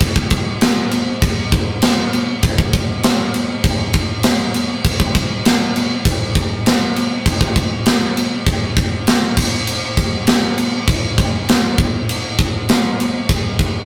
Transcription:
0.00 kick, crash
0.16 kick
0.30 kick, crash
0.61 snare, crash
0.91 crash
1.22 kick, crash
1.52 kick, crash
1.82 snare, crash
2.13 crash
2.43 kick, crash
2.58 kick
2.73 kick, crash
3.03 snare, crash
3.34 crash
3.64 kick, crash
3.93 kick, crash
4.23 snare, crash
4.54 crash
4.85 kick, crash
5.00 kick
5.15 kick, crash
5.45 snare, crash
5.76 crash
6.05 kick, crash
6.35 kick, crash
6.66 snare, crash
6.96 crash
7.26 kick, crash
7.41 kick
7.56 kick, crash
7.86 snare, crash
8.17 crash
8.47 kick, crash
8.77 kick, crash
9.07 snare, crash
9.37 kick, crash
9.67 crash
9.97 kick, crash
10.27 snare, crash
10.58 crash
10.88 kick, crash
11.18 kick, crash
11.49 snare, crash
11.78 kick, crash
12.09 crash
12.39 kick, crash
12.69 snare, crash
13.00 crash
13.29 kick, crash
13.59 kick, crash

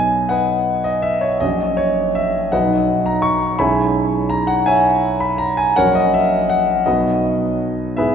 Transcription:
Already playing: B1 F#3 B3 F#4 B4 D#5 G#5
0.29 B4 D#5 F#5
0.84 D#5
1.02 E5
1.21 C#5
1.40 A#1 F#3 C#4 F#4 D#5
1.77 C#5
2.15 E5
2.52 B1 F#3 D#4 F#4 B4 D#5 F#5
3.06 A#5
3.22 C#6
3.59 B1 G#3 C#4 E4 E5 G#5 B5
4.29 A#5
4.47 F#5
4.66 C#5 E5 G#5
5.20 B5
5.38 A#5
5.57 G#5
5.76 A#1 F#3 C#4 F#4 A#4 C#5 F#5
5.95 D#5
6.14 E5
6.50 F#5
6.86 B1 F#3 B3 F#4 B4 D#5
7.97 G#2 G#3 B3 E4 G#4 B4 E5

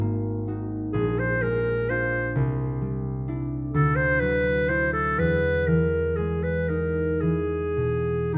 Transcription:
Already playing: G#1
0.01 A#3
0.48 D#4 F#4
0.93 A#1 G#4
1.19 C5
1.42 G#3 A#4
1.89 D4 F4 C5
2.36 C2
2.81 G3
3.28 D4 E4
3.73 D2 A4
3.96 C5
4.20 F#3 B4
4.69 D4 E4 C5
4.93 A4
5.18 E2 B4
5.67 E3 A#4
6.16 G#3 G#4
6.43 B4
6.68 D#4 A#4
7.21 E3 G#4
7.77 B2
8.34 D#2 D#4

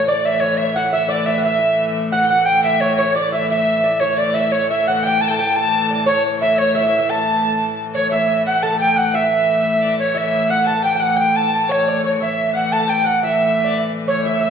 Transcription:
Already playing: A2 E3
0.07 D5
0.25 E5
0.40 C#5
0.57 E5
0.75 F#5
0.92 E5
1.08 D5
1.26 E5
1.38 F#5
1.43 E5
2.12 F#5
2.25 F#5 G5
2.30 F#5
2.45 G5
2.63 E5
2.81 C#5
2.96 C#5
3.15 D5
3.32 E5
3.49 E5
3.84 D5
4.00 A2 E3 C#5
4.17 D5
4.34 E5
4.52 C#5
4.70 E5
4.87 F#5
5.03 G5
5.21 A4 A5
5.28 A4 G5 A5
5.34 A5
5.38 G5
5.55 A4 A5
5.91 D4
6.06 C#5
6.41 E5
6.58 C#5
6.75 E5
6.86 E5
6.98 E5
7.09 A4 A5
7.94 C#5
8.11 A2 E3 E5
8.29 E5
8.45 F#5
8.63 A4 A5
8.78 G5
8.96 F#5
9.13 E5
9.81 D5
9.99 C#5
10.14 E5
10.49 F#5
10.66 A4 A5
10.79 G5 A5
10.84 G5
10.95 G5
10.99 F#5
11.16 G5
11.35 A5
11.53 A5
11.68 C#5
11.88 D5
12.04 C#5
12.20 A2 E3 E5
12.53 F#5
12.72 A4 A5
12.87 G5
13.04 F#5
13.23 E5
13.64 D5
14.08 C#5
14.25 E5
14.41 E5

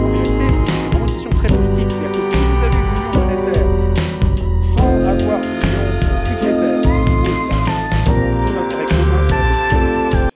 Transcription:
Already playing: G#1 D#3 F#3 A#3 C4 D#4 G#4 A#4 A#5 C6
0.10 maracas
0.25 G#1, closed hi-hat
0.49 C4 D#4, kick, maracas
0.66 D#4 F#4, finger snap, muted fingered electric bass stroke, snare, closed hi-hat, maracas
0.92 A#1 F4 G#4, kick, maracas
1.08 closed hi-hat
1.32 F#1, kick, maracas
1.48 G1 D3 G3 B3 D4 F#4 G4 B5, kick, closed hi-hat, maracas
1.53 B4
1.75 maracas
1.90 closed hi-hat, maracas
2.14 closed hi-hat, maracas
2.31 B1, finger snap, snare, closed hi-hat, maracas
2.57 maracas
2.72 G1, kick, closed hi-hat, maracas
2.96 closed hi-hat, maracas
3.12 G3 B3 D4 F#4, kick, closed hi-hat, maracas
3.17 C#5
3.38 maracas
3.54 E1, kick, closed hi-hat
3.81 maracas
3.96 finger snap, snare, closed hi-hat, maracas
4.22 F#1, kick, maracas
4.37 E1, closed hi-hat
4.63 maracas
4.77 F1 C3 A3 C4 D#4 F4 A4 F5 D#6, kick, closed hi-hat, maracas
4.82 C5
5.04 maracas
5.19 closed hi-hat, maracas
5.43 closed hi-hat, maracas
5.61 F#1, finger snap, snare, closed hi-hat, maracas
5.86 maracas
6.02 F1, kick, closed hi-hat, maracas
6.25 closed hi-hat, maracas
6.41 A3 C4 D#4 F4, closed hi-hat, maracas
6.46 D#5
6.67 maracas
6.83 A1 C6, kick, closed hi-hat, maracas
7.07 kick, maracas
7.25 finger snap, muted fingered electric bass stroke, snare, closed hi-hat, maracas
7.50 A1, snare, maracas
7.65 A5, snare, closed hi-hat, maracas
7.91 A1, snare, maracas
8.05 A#1 D3 A#3 C4 D4 F4 G4 C5 F5 A#5 D6, kick, closed hi-hat, maracas
8.10 A#4
8.32 maracas
8.47 closed hi-hat, maracas
8.70 closed hi-hat, maracas
8.88 finger snap, snare, closed hi-hat, maracas
8.92 D2
9.14 maracas
9.29 A#1 A5, kick, closed hi-hat, maracas
9.53 closed hi-hat, maracas
9.70 A3 C4 D4 F4, kick, closed hi-hat, maracas
9.75 A4
9.95 maracas
10.11 F1 G5, kick, closed hi-hat

